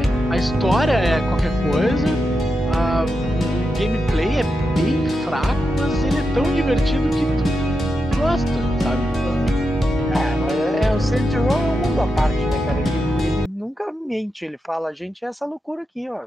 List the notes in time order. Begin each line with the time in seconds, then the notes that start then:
Already playing: D#3 C#4 D#4 A#4
0.04 G#2 D#3 F#3 B3 D#4 F#4 G#4 D#5, kick, floor tom
0.38 D#4
0.54 G#1, floor tom
0.71 B3, snare
1.04 G#1 F#3 B3 D#4, floor tom
1.37 G#2 D#3 F#3 B3 G#4, kick, floor tom
1.41 D#4
1.72 D#2 B3
1.90 A#3, floor tom
2.06 B1 B3 D#4, snare
2.40 F#1 G#4
2.72 G#2 D#3 F#3 B3 A#4, kick, floor tom, tambourine
2.77 D#4
3.07 D#4, tambourine
3.24 G#1, floor tom
3.41 B3, snare, tambourine
3.75 G#1 D#4, tambourine
4.08 G#2 D#3 F#3 B3 G#4, kick, floor tom
4.12 D#4
4.42 D#2 B3, tambourine
4.59 floor tom
4.76 D#4, snare, tambourine
5.09 G#4, tambourine
5.43 F#1 F#3 C#4 D#4 F#4 A#4, kick, floor tom, tambourine
5.77 D#4, tambourine
5.94 F#1, floor tom
6.11 C#4, snare, tambourine
6.44 F#1 C#4 D#4 A#4, tambourine
6.78 F#3 C#4 D#4 A#4, kick, floor tom
6.82 A#4
7.12 A#1 C#4, tambourine
7.29 floor tom
7.45 F#1 C#4 D#4, snare, tambourine
7.79 E1 A#4, tambourine
8.11 F#1 F#3 C#4 D#4, kick, floor tom, tambourine
8.16 A#3 A#4
8.46 D#4, tambourine
8.63 F#1, floor tom
8.80 A#3 C#4, snare, tambourine
9.14 F#1 D#4, tambourine
9.47 F#3 C#4 D#4 A#4, kick, floor tom
9.51 A#4
9.82 A#1 C#4 D#4, kick, tambourine
9.99 floor tom
10.15 D#4, snare, tambourine
10.49 A#4, tambourine
10.81 G#1 G#2 D#3 F#3 B3 C#4 G#4, kick, floor tom, tambourine
10.86 D#4
11.16 D#4, tambourine
11.33 G#1, floor tom
11.50 B3, snare, tambourine
11.84 G#1 B3 D#4, floor tom, tambourine
12.16 G#2 D#3 F#3 B3 G#4, kick, floor tom
12.20 D#4
12.51 D#2 B3, tambourine
12.69 C#4, floor tom
12.85 B1 D#4, snare, tambourine
13.19 F#1 G#4, tambourine